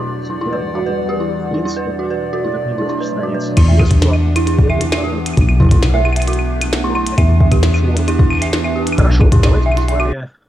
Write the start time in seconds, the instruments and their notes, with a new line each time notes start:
Already playing: ambient pad E2 E3 G3 D5 F#5, synth texture D4 D5
0.30 synth bell E4
0.41 synth bell E4
0.53 synth bell B4
0.75 synth bell F#4
0.86 synth bell B4
1.09 synth bell G4
1.20 synth bell E4
1.54 synth bell E4
1.65 synth bell E4
1.77 ambient pad B2 F#3 A3 D4 D5, synth bell B4
1.99 synth bell F#4
2.10 synth bell B4
2.33 synth bell F#4
2.44 synth bell E4
2.78 synth bell E4
2.89 synth bell E4
3.00 synth bell B4
3.23 synth bell F#4
3.34 synth bell B4
3.57 acid bass E2, ambient pad E3 B3 D4 G4 F#5, synth bell E4, kick, closed hi-hat, crash, claves
3.68 synth bell E5
3.79 synth bell G4, kick, claves
3.91 kick, closed hi-hat
4.02 snare, closed hi-hat
4.13 claves
4.36 synth bell E4, closed hi-hat, claves
4.47 synth bell E4, closed hi-hat
4.59 kick
4.70 synth bell E5, claves
4.81 synth bell E4, closed hi-hat
4.92 synth bell E5, snare, closed hi-hat, claves
5.04 synth bell G4
5.26 closed hi-hat, claves
5.34 acid bass B1, ambient pad A3 D4, kick, closed hi-hat, claves
5.41 claves
5.49 claves
5.60 synth bell E4, kick
5.62 kick
5.65 kick
5.67 kick
5.69 synth bell E4, kick, closed hi-hat
5.71 kick
5.83 snare, closed hi-hat, claves
5.94 synth bell E5
6.05 synth bell E4, claves
6.13 synth bell E5, closed hi-hat, claves
6.20 closed hi-hat, claves
6.28 synth bell F#4, closed hi-hat
6.33 closed hi-hat
6.39 claves
6.61 closed hi-hat, claves
6.73 snare, closed hi-hat
6.84 synth bell E4
6.95 synth bell E4, claves
7.07 closed hi-hat
7.18 acid bass E2, ambient pad E3 G4 F#5, synth bell E5, kick, closed hi-hat, claves
7.29 synth bell E4
7.40 synth bell E5, kick
7.51 synth bell G4, kick, closed hi-hat, claves
7.63 snare, closed hi-hat
7.74 claves
7.97 closed hi-hat
8.08 synth bell E4, closed hi-hat, claves
8.19 synth bell E4, kick
8.30 claves
8.33 claves
8.35 claves
8.37 claves
8.42 synth bell E5, closed hi-hat
8.53 synth bell E4, snare, closed hi-hat
8.64 synth bell E5, claves
8.76 synth bell G4
8.87 closed hi-hat
8.92 claves
8.98 acid bass B1, ambient pad A3, kick, closed hi-hat
9.21 kick, claves
9.32 synth bell E4, kick, closed hi-hat
9.36 kick
9.40 synth bell E4, kick, snare, closed hi-hat, claves
9.43 kick
9.47 kick
9.51 kick
9.66 synth bell E5
9.72 claves
9.77 synth bell E4, closed hi-hat
9.88 synth bell E5, closed hi-hat
10.00 synth bell F#4, claves